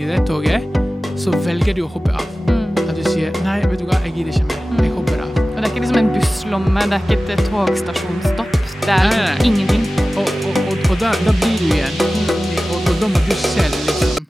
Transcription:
Already playing: G2 D3 B3 G4, riser
0.17 G3 B3 D4 B4, kick
0.46 G3 B3 D4 B4, kick, snare
0.75 G3 B3 D4 B4, kick
1.04 snare
1.32 G3 B3 D4 B4
1.61 E2 E3 G3 F#4, kick, snare
2.05 kick
2.19 snare
2.48 G3 E4 F#4 B4, kick
2.77 G3 E4 F#4 B4, snare
3.05 G3 E4 F#4 B4
3.34 snare
3.63 G3 E4 F#4 B4, kick
3.92 D2 D3 B3, kick, snare
4.36 kick
4.50 snare
4.78 A3 D4 F#4 B4, kick
5.07 A3 D4 F#4 B4, kick, snare
5.36 A3 D4 F#4 B4, kick
5.65 snare
5.94 A3 D4 F#4 B4
6.23 E2 E3 G3, kick, snare
6.67 kick
6.81 snare
7.09 G3 E4 F#4 B4, kick
7.38 G3 E4 F#4 B4, kick, snare
7.67 G3 E4 F#4 B4
7.96 snare
8.25 G3 E4 F#4 D5, kick
8.54 G2 D3 B3 G4, kick, snare, closed hi-hat
8.69 closed hi-hat
8.82 snare, closed hi-hat
8.98 kick, closed hi-hat
9.11 snare, closed hi-hat
9.27 closed hi-hat
9.40 G3 B3 D4 B4, kick, snare, closed hi-hat
9.55 closed hi-hat
9.69 G3 B3 D4 B4, kick, snare, closed hi-hat
9.84 closed hi-hat
9.98 G3 B3 D4 B4, kick, snare, closed hi-hat
10.13 closed hi-hat
10.27 snare, closed hi-hat
10.42 closed hi-hat
10.55 G3 B3 D4 B4, snare, closed hi-hat
10.71 closed hi-hat
10.84 E2 E3 G3 F#4, kick, snare, closed hi-hat
11.00 closed hi-hat
11.13 snare, closed hi-hat
11.28 kick, closed hi-hat
11.42 snare, closed hi-hat
11.57 closed hi-hat
11.71 G3 E4 F#4 B4, kick, snare, closed hi-hat
11.86 closed hi-hat
12.00 G3 E4 F#4 B4, snare, closed hi-hat
12.15 closed hi-hat
12.29 G3 E4 F#4 B4, snare, closed hi-hat
12.44 closed hi-hat
12.57 snare, closed hi-hat
12.73 closed hi-hat
12.86 G3 E4 F#4 B4, kick, snare, open hi-hat
13.02 closed hi-hat
13.15 D2 D3 B3, kick, snare, closed hi-hat
13.31 snare, closed hi-hat
13.44 snare, closed hi-hat
13.59 kick, snare, closed hi-hat
13.73 snare, closed hi-hat
13.88 snare, closed hi-hat
14.02 A3 D4 F#4 B4, kick, snare, closed hi-hat

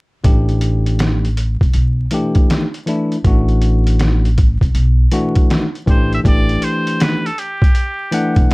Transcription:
0.24 A1 E3 A3 D4 G4, kick, closed hi-hat
0.49 closed hi-hat
0.61 closed hi-hat
0.86 closed hi-hat
0.99 snare, closed hi-hat
1.25 closed hi-hat
1.37 closed hi-hat
1.61 C2, kick, closed hi-hat
1.73 B1, closed hi-hat
2.11 E3 A3 D4 G4, closed hi-hat
2.35 kick, closed hi-hat
2.50 snare, closed hi-hat
2.74 closed hi-hat
2.86 E3 A3 D4 E4, closed hi-hat
3.12 closed hi-hat
3.25 A1 E3 A3 D4 F#4, kick, closed hi-hat
3.48 closed hi-hat
3.62 closed hi-hat
3.87 closed hi-hat
3.99 snare, closed hi-hat
4.25 closed hi-hat
4.38 kick, closed hi-hat
4.61 C2, kick, closed hi-hat
4.75 B1, closed hi-hat
5.12 E3 A3 D4 F#4, closed hi-hat
5.35 kick, closed hi-hat
5.50 snare, closed hi-hat
5.75 closed hi-hat
5.86 A1 E3 A3 D4 G4 C5, kick, closed hi-hat
6.13 E5, closed hi-hat
6.24 A1 E3 A3 D4 G4, kick, closed hi-hat
6.28 D5
6.49 closed hi-hat
6.62 C5, closed hi-hat
6.87 closed hi-hat
7.00 B4, snare, closed hi-hat
7.26 A4, closed hi-hat
7.38 G4, closed hi-hat
7.62 kick, closed hi-hat
7.75 closed hi-hat
8.11 E3 A3 D4 F#5, closed hi-hat
8.36 C2, kick, closed hi-hat
8.50 B1

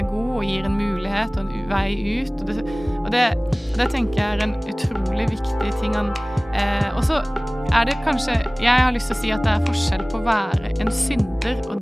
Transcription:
Already playing: C4
0.02 D1 D3 F3 A4
0.68 D1
1.34 D1
1.78 E1 E3 D4 G#4
2.87 E1
3.31 G#1
3.53 A1 E3 C4 G4 A4, kick, closed hi-hat, crash
3.75 closed hi-hat
3.86 cross-stick
3.97 closed hi-hat
4.18 A1, kick, closed hi-hat
4.40 finger snap, closed hi-hat
4.62 closed hi-hat
4.84 A1, kick, closed hi-hat
4.95 cross-stick
5.06 closed hi-hat
5.28 A1, kick, closed hi-hat
5.50 closed hi-hat
5.61 cross-stick
5.72 closed hi-hat
5.93 closed hi-hat
6.15 finger snap, closed hi-hat
6.37 A1, kick, closed hi-hat
6.59 closed hi-hat
6.81 A1, kick, closed hi-hat
7.03 D1 D3 A4 F5, kick, closed hi-hat
7.25 closed hi-hat
7.36 cross-stick
7.47 closed hi-hat
7.69 D1, kick, closed hi-hat
7.91 finger snap, closed hi-hat
8.13 closed hi-hat
8.35 D1, kick, closed hi-hat
8.46 cross-stick
8.57 closed hi-hat
8.78 E1 E3 D4 G#4, kick, closed hi-hat
9.00 closed hi-hat
9.11 cross-stick
9.22 closed hi-hat
9.44 E2, kick, closed hi-hat
9.55 closed hi-hat
9.66 finger snap, closed hi-hat
9.88 E1, kick, closed hi-hat
10.00 cross-stick
10.10 closed hi-hat
10.32 closed hi-hat
10.53 A1 C4 G4 A4, kick, closed hi-hat
10.76 closed hi-hat
10.87 cross-stick
10.98 closed hi-hat
11.19 A1, kick, closed hi-hat
11.41 finger snap, closed hi-hat
11.63 closed hi-hat

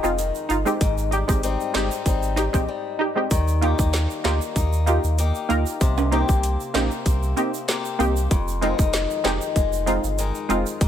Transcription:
Already playing: F2 D#3 G#3 D#4
0.03 F1 G#3 C4 D#4 F4, shaker
0.18 D#3, closed hi-hat, shaker
0.35 shaker
0.49 G1 D#4 F4, closed hi-hat, shaker
0.65 G#3 C4 D#4 G4, shaker
0.81 G#1 G#2, kick, closed hi-hat, shaker
0.98 shaker
1.11 G3 D#4 G4, closed hi-hat, shaker
1.28 G#1 G#3 C4 D#4 G4, kick, shaker
1.43 G3 C4 D#4, closed hi-hat, shaker
1.60 shaker
1.74 G1 G#3 C4 D#4 G4, snare, clap, closed hi-hat
1.91 shaker
2.06 G#1 G3 C4 D#4, kick, closed hi-hat, shaker
2.23 shaker
2.36 D#4 G4, snare, closed hi-hat, shaker
2.53 A#1 G#3 C4 D#4 G4, kick, shaker
2.68 G3
2.99 D#4 G4
3.16 G#3 C4 D#4 G4
3.31 D#2 D#3, kick, closed hi-hat, shaker
3.48 shaker
3.61 A#3 D#4 F4 G4, closed hi-hat
3.79 D#2, kick, shaker
3.93 snare, clap, closed hi-hat, shaker
4.10 shaker
4.24 D2 A#3 D#4 F4 G4, snare, clap, closed hi-hat
4.41 shaker
4.56 D#2 D#4, kick, closed hi-hat, shaker
4.73 shaker
4.86 A#3 D#4 F4 G4, closed hi-hat, shaker
5.04 D#2, shaker
5.18 A#3 D#4 G4, closed hi-hat, shaker
5.35 shaker
5.49 D2 A#3 D#4 F4 A#4, closed hi-hat, shaker
5.66 shaker
5.81 C2 C3, kick, closed hi-hat, shaker
5.98 high timbale, shaker
6.11 A#3 C4 D#4 G4, closed hi-hat
6.29 C2, kick, shaker
6.43 closed hi-hat, shaker
6.60 shaker
6.74 A#1 A#3 C4 D#4 G4, snare, clap, closed hi-hat, high timbale
6.91 shaker
7.06 C2 C4, kick, closed hi-hat, shaker
7.23 shaker
7.36 A#3 C4 D#4 G4, closed hi-hat, shaker
7.54 shaker
7.68 A#3 C4 G4, snare, clap, closed hi-hat, shaker
7.85 shaker
7.99 C2 A#3 C4 D#4 G4, closed hi-hat, shaker
8.16 shaker
8.31 F1 F2, kick, closed hi-hat, shaker
8.48 shaker
8.61 D#3 G#3 C4 D#4 F4, closed hi-hat
8.79 F1, kick, shaker
8.93 snare, clap, closed hi-hat, shaker
9.10 shaker
9.24 F1 D#3 G#3 C4 D#4 G4, snare, clap, closed hi-hat
9.41 shaker
9.56 F1 G#3, kick, closed hi-hat, shaker
9.73 shaker
9.86 G#3 C4 D#4 F4, closed hi-hat, shaker
10.04 G1, shaker
10.18 D#3 G#3 D#4, closed hi-hat, shaker
10.35 shaker
10.49 F1 G#3 C4 D#4 F4, closed hi-hat, shaker
10.66 shaker
10.81 G#1 G#2, kick, closed hi-hat, shaker

